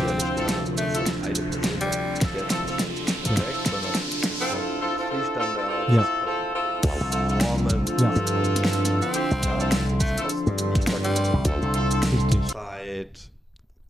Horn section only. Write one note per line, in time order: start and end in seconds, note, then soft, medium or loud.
0.20 0.35 C4 medium
0.20 0.35 E4 medium
0.20 0.35 F4 medium
0.20 0.35 C5 medium
0.37 0.60 C4 medium
0.37 0.60 E4 medium
0.37 0.60 F4 medium
0.37 0.60 A4 medium
0.95 1.07 C4 medium
0.95 1.07 E4 medium
0.95 1.07 F4 medium
0.95 1.07 A4 loud
2.21 2.48 C4 medium
2.21 2.48 E4 medium
2.21 2.48 F4 medium
2.21 2.48 A4 medium
2.50 2.65 C4 medium
2.50 2.65 E4 medium
2.50 2.65 F4 medium
2.50 2.65 A4 medium
2.68 2.80 C4 medium
2.68 2.80 E4 medium
2.68 2.80 F4 medium
2.68 2.80 A4 medium
3.25 3.35 C4 medium
3.25 3.35 E4 medium
3.25 3.35 F4 medium
3.25 3.35 A4 medium
3.37 3.63 C4 medium
3.37 3.63 E4 medium
3.37 3.63 F4 medium
3.37 3.63 A4 medium
3.66 3.80 C4 loud
3.66 3.80 E4 medium
3.66 3.80 F4 medium
3.66 3.80 A4 loud
3.83 3.95 C4 medium
3.83 3.95 E4 medium
3.83 3.95 F4 medium
3.83 3.95 A4 medium
4.41 4.51 C4 medium
4.41 4.51 E4 medium
4.41 4.51 F4 medium
4.41 4.51 A4 medium
4.52 4.78 C4 medium
4.52 4.78 E4 medium
4.52 4.78 F4 medium
4.52 4.78 A4 medium
4.81 4.96 C4 medium
4.81 4.96 E4 medium
4.81 4.96 F4 medium
4.81 4.96 A4 loud
4.98 5.08 C4 medium
4.98 5.08 E4 medium
4.98 5.08 F4 medium
4.98 5.08 A4 medium
5.10 5.36 C4 medium
5.10 5.36 E4 medium
5.10 5.36 F4 medium
5.10 5.36 A4 medium
5.39 5.53 C4 medium
5.39 5.53 E4 medium
5.39 5.53 F4 medium
5.39 5.53 A4 loud
5.56 5.66 C4 medium
5.56 5.66 E4 medium
5.56 5.66 F4 medium
5.56 5.66 A4 medium
5.68 5.94 C4 medium
5.68 5.94 E4 medium
5.68 5.94 F4 medium
5.68 5.94 A4 medium
5.96 6.23 C4 medium
5.96 6.23 E4 medium
5.96 6.23 F4 medium
5.96 6.23 A4 medium
6.25 6.51 C4 medium
6.25 6.51 E4 medium
6.25 6.51 F4 medium
6.25 6.51 A4 medium
6.54 6.80 C4 medium
6.54 6.80 E4 medium
6.54 6.80 F4 medium
6.54 6.80 A4 medium
6.83 7.09 C4 medium
6.83 7.09 E4 medium
6.83 7.09 F4 medium
6.83 7.09 A4 medium
7.12 7.27 C4 medium
7.12 7.27 E4 medium
7.12 7.27 F4 medium
7.12 7.27 A4 loud
7.29 7.41 C4 medium
7.29 7.41 E4 medium
7.29 7.41 F4 medium
7.29 7.41 A4 medium
7.87 9.11 C4 medium
7.87 9.11 E4 medium
7.87 9.11 F4 medium
7.87 9.11 A4 loud
9.14 9.31 C4 medium
9.14 9.31 E4 medium
9.14 9.31 F4 medium
9.14 9.31 G4 medium
9.43 9.57 C4 medium
9.43 9.57 E4 medium
9.43 9.57 F4 medium
9.43 9.57 C5 medium
9.60 9.83 C4 medium
9.60 9.83 E4 medium
9.60 9.83 F4 medium
9.60 9.83 A4 loud
10.18 10.30 C4 medium
10.18 10.30 E4 medium
10.18 10.30 F4 medium
10.18 10.30 A4 medium
11.45 11.71 C4 medium
11.45 11.71 E4 medium
11.45 11.71 F4 medium
11.45 11.71 A4 medium
11.74 11.88 C4 medium
11.74 11.88 E4 medium
11.74 11.88 F4 medium
11.74 11.88 A4 loud
11.91 12.03 C4 medium
11.91 12.03 E4 medium
11.91 12.03 F4 medium
11.91 12.03 A4 medium
12.49 12.53 C4 medium
12.49 12.53 E4 medium
12.49 12.53 F4 medium
12.49 12.53 A4 loud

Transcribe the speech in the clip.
ist ja nicht immer nur so, dass das eine Person sagt, der Zustand ist perfekt, sondern es kommen Industriestandards, Ja. es kommen irgendwie Normen, Ja. es kommen, äh, ja, und dann gibt es Kosten, Lieferketten, Richtig. Zeit,